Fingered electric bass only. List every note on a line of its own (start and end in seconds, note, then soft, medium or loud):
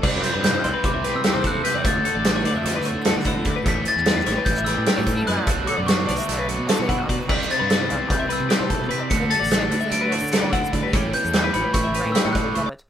0.03 0.21 C2 loud
0.36 0.62 G2 medium
0.65 0.73 C2 medium
0.83 1.11 C2 medium
1.15 1.24 C3 medium
1.35 1.61 C3 medium
1.66 1.75 C3 medium
1.84 2.02 D2 loud
2.15 2.42 A1 medium
2.45 2.54 D2 medium
2.65 2.92 D2 medium
2.95 3.04 D3 medium
3.16 3.43 D3 medium
3.46 3.55 D3 medium
3.66 3.84 A1 loud
3.96 4.23 E2 medium
4.27 4.36 A1 medium
4.46 4.73 A1 medium
4.77 4.86 A2 medium
4.98 5.25 A2 medium
5.28 5.37 F#2 medium
5.47 5.65 B1 loud
5.78 6.05 F#2 medium
6.09 6.18 B1 loud
6.29 6.56 B1 medium
6.58 6.68 B2 medium
6.79 7.06 B2 medium
7.09 7.18 B2 medium
7.30 7.48 C2 loud
7.61 7.87 G2 medium
7.92 8.00 C2 loud
8.11 8.37 C2 medium
8.40 8.49 C3 medium
8.60 8.88 C3 medium
8.90 9.00 C3 medium
9.11 9.29 D2 loud
9.41 9.69 A1 medium
9.70 9.80 D2 loud
9.91 10.19 D2 loud
10.22 10.31 D3 medium
10.43 10.70 D3 medium
10.74 10.82 D3 medium
10.93 11.11 A1 loud
11.25 11.51 E2 medium
11.54 11.63 A1 medium
11.74 12.01 A1 medium
12.05 12.14 A2 medium
12.25 12.52 A2 medium
12.57 12.65 C#2 medium